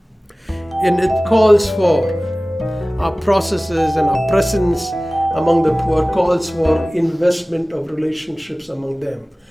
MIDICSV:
0, 0, Header, 1, 4, 480
1, 0, Start_track
1, 0, Key_signature, 1, "minor"
1, 0, Tempo, 384615
1, 604, Time_signature, 4, 2, 24, 8
1, 10693, End_track
2, 0, Start_track
2, 0, Title_t, "Vibraphone"
2, 0, Program_c, 0, 11
2, 889, Note_on_c, 0, 79, 90
2, 1360, Note_off_c, 0, 79, 0
2, 1370, Note_on_c, 0, 76, 94
2, 1795, Note_off_c, 0, 76, 0
2, 2072, Note_on_c, 0, 74, 80
2, 2425, Note_off_c, 0, 74, 0
2, 2446, Note_on_c, 0, 71, 58
2, 2530, Note_off_c, 0, 71, 0
2, 2532, Note_on_c, 0, 72, 85
2, 3441, Note_off_c, 0, 72, 0
2, 4707, Note_on_c, 0, 79, 96
2, 5180, Note_on_c, 0, 76, 97
2, 5194, Note_off_c, 0, 79, 0
2, 5623, Note_off_c, 0, 76, 0
2, 5906, Note_on_c, 0, 78, 79
2, 6380, Note_on_c, 0, 79, 93
2, 6394, Note_off_c, 0, 78, 0
2, 7766, Note_off_c, 0, 79, 0
2, 8303, Note_on_c, 0, 76, 84
2, 8520, Note_off_c, 0, 76, 0
2, 10693, End_track
3, 0, Start_track
3, 0, Title_t, "Grand piano"
3, 0, Program_c, 1, 0
3, 606, Note_on_c, 1, 52, 68
3, 607, Note_on_c, 1, 64, 71
3, 615, Note_on_c, 1, 76, 67
3, 999, Note_off_c, 1, 52, 0
3, 1000, Note_off_c, 1, 64, 0
3, 1004, Note_off_c, 1, 76, 0
3, 1080, Note_on_c, 1, 55, 57
3, 1082, Note_on_c, 1, 67, 59
3, 1086, Note_on_c, 1, 71, 63
3, 1475, Note_off_c, 1, 55, 0
3, 1477, Note_off_c, 1, 67, 0
3, 1479, Note_off_c, 1, 71, 0
3, 1559, Note_on_c, 1, 65, 75
3, 1561, Note_on_c, 1, 53, 72
3, 1567, Note_on_c, 1, 77, 69
3, 1758, Note_off_c, 1, 65, 0
3, 1759, Note_off_c, 1, 53, 0
3, 1763, Note_off_c, 1, 77, 0
3, 1806, Note_on_c, 1, 56, 73
3, 1809, Note_on_c, 1, 68, 78
3, 1818, Note_on_c, 1, 71, 80
3, 2199, Note_off_c, 1, 56, 0
3, 2201, Note_off_c, 1, 68, 0
3, 2207, Note_off_c, 1, 71, 0
3, 2286, Note_on_c, 1, 52, 77
3, 2287, Note_on_c, 1, 64, 80
3, 2288, Note_on_c, 1, 76, 83
3, 2680, Note_off_c, 1, 52, 0
3, 2680, Note_off_c, 1, 64, 0
3, 2681, Note_off_c, 1, 76, 0
3, 2772, Note_on_c, 1, 57, 69
3, 2773, Note_on_c, 1, 69, 68
3, 2777, Note_on_c, 1, 72, 69
3, 3164, Note_off_c, 1, 57, 0
3, 3164, Note_off_c, 1, 69, 0
3, 3167, Note_off_c, 1, 72, 0
3, 3254, Note_on_c, 1, 51, 78
3, 3257, Note_on_c, 1, 63, 77
3, 3260, Note_on_c, 1, 75, 78
3, 3448, Note_off_c, 1, 51, 0
3, 3450, Note_off_c, 1, 63, 0
3, 3452, Note_off_c, 1, 75, 0
3, 3503, Note_on_c, 1, 54, 68
3, 3505, Note_on_c, 1, 66, 66
3, 3506, Note_on_c, 1, 69, 65
3, 3694, Note_off_c, 1, 54, 0
3, 3695, Note_off_c, 1, 66, 0
3, 3695, Note_off_c, 1, 69, 0
3, 3741, Note_on_c, 1, 54, 72
3, 3746, Note_on_c, 1, 66, 71
3, 3751, Note_on_c, 1, 69, 77
3, 4130, Note_off_c, 1, 54, 0
3, 4133, Note_off_c, 1, 66, 0
3, 4136, Note_off_c, 1, 69, 0
3, 4222, Note_on_c, 1, 52, 76
3, 4225, Note_on_c, 1, 64, 74
3, 4232, Note_on_c, 1, 76, 72
3, 4414, Note_off_c, 1, 52, 0
3, 4416, Note_off_c, 1, 64, 0
3, 4420, Note_off_c, 1, 76, 0
3, 4469, Note_on_c, 1, 52, 72
3, 4469, Note_on_c, 1, 64, 66
3, 4471, Note_on_c, 1, 76, 69
3, 4855, Note_off_c, 1, 52, 0
3, 4855, Note_off_c, 1, 64, 0
3, 4856, Note_off_c, 1, 76, 0
3, 4944, Note_on_c, 1, 55, 61
3, 4949, Note_on_c, 1, 67, 64
3, 4951, Note_on_c, 1, 71, 54
3, 5333, Note_off_c, 1, 55, 0
3, 5336, Note_off_c, 1, 67, 0
3, 5337, Note_off_c, 1, 71, 0
3, 5420, Note_on_c, 1, 52, 74
3, 5421, Note_on_c, 1, 64, 77
3, 5427, Note_on_c, 1, 76, 71
3, 5613, Note_off_c, 1, 52, 0
3, 5614, Note_off_c, 1, 64, 0
3, 5617, Note_off_c, 1, 76, 0
3, 5662, Note_on_c, 1, 55, 76
3, 5669, Note_on_c, 1, 67, 78
3, 5671, Note_on_c, 1, 71, 69
3, 6052, Note_off_c, 1, 55, 0
3, 6056, Note_off_c, 1, 67, 0
3, 6057, Note_off_c, 1, 71, 0
3, 6141, Note_on_c, 1, 52, 81
3, 6147, Note_on_c, 1, 64, 76
3, 6147, Note_on_c, 1, 76, 75
3, 6531, Note_off_c, 1, 52, 0
3, 6535, Note_off_c, 1, 64, 0
3, 6535, Note_off_c, 1, 76, 0
3, 6621, Note_on_c, 1, 55, 71
3, 6625, Note_on_c, 1, 67, 67
3, 6626, Note_on_c, 1, 71, 66
3, 7011, Note_off_c, 1, 55, 0
3, 7014, Note_off_c, 1, 67, 0
3, 7014, Note_off_c, 1, 71, 0
3, 7103, Note_on_c, 1, 52, 77
3, 7106, Note_on_c, 1, 76, 73
3, 7107, Note_on_c, 1, 64, 75
3, 7295, Note_off_c, 1, 52, 0
3, 7297, Note_off_c, 1, 76, 0
3, 7298, Note_off_c, 1, 64, 0
3, 7339, Note_on_c, 1, 55, 65
3, 7343, Note_on_c, 1, 67, 63
3, 7345, Note_on_c, 1, 71, 63
3, 7533, Note_off_c, 1, 55, 0
3, 7535, Note_off_c, 1, 67, 0
3, 7537, Note_off_c, 1, 71, 0
3, 7590, Note_on_c, 1, 55, 76
3, 7593, Note_on_c, 1, 67, 74
3, 7595, Note_on_c, 1, 71, 76
3, 7975, Note_off_c, 1, 55, 0
3, 7977, Note_off_c, 1, 67, 0
3, 7979, Note_off_c, 1, 71, 0
3, 8064, Note_on_c, 1, 52, 79
3, 8066, Note_on_c, 1, 64, 69
3, 8068, Note_on_c, 1, 76, 73
3, 8255, Note_off_c, 1, 52, 0
3, 8256, Note_off_c, 1, 64, 0
3, 8258, Note_off_c, 1, 76, 0
3, 8298, Note_on_c, 1, 52, 86
3, 8299, Note_on_c, 1, 59, 73
3, 8306, Note_on_c, 1, 62, 71
3, 8306, Note_on_c, 1, 64, 75
3, 8310, Note_on_c, 1, 67, 85
3, 8313, Note_on_c, 1, 66, 74
3, 8517, Note_off_c, 1, 52, 0
3, 8518, Note_off_c, 1, 59, 0
3, 8521, Note_off_c, 1, 62, 0
3, 8521, Note_off_c, 1, 64, 0
3, 8524, Note_off_c, 1, 67, 0
3, 8525, Note_off_c, 1, 66, 0
3, 10693, End_track
4, 0, Start_track
4, 0, Title_t, "Upright bass"
4, 0, Program_c, 2, 32
4, 605, Note_on_c, 2, 40, 90
4, 1275, Note_off_c, 2, 40, 0
4, 1322, Note_on_c, 2, 41, 85
4, 1993, Note_off_c, 2, 41, 0
4, 2041, Note_on_c, 2, 42, 94
4, 3171, Note_off_c, 2, 42, 0
4, 3240, Note_on_c, 2, 35, 91
4, 3690, Note_off_c, 2, 35, 0
4, 3721, Note_on_c, 2, 39, 69
4, 3948, Note_off_c, 2, 39, 0
4, 3966, Note_on_c, 2, 40, 88
4, 5096, Note_off_c, 2, 40, 0
4, 5159, Note_on_c, 2, 35, 88
4, 5836, Note_off_c, 2, 35, 0
4, 5893, Note_on_c, 2, 40, 83
4, 7019, Note_off_c, 2, 40, 0
4, 7084, Note_on_c, 2, 35, 97
4, 7534, Note_off_c, 2, 35, 0
4, 7560, Note_on_c, 2, 38, 70
4, 7788, Note_off_c, 2, 38, 0
4, 7806, Note_on_c, 2, 40, 86
4, 8232, Note_off_c, 2, 40, 0
4, 8294, Note_on_c, 2, 40, 88
4, 8515, Note_off_c, 2, 40, 0
4, 10693, End_track
0, 0, End_of_file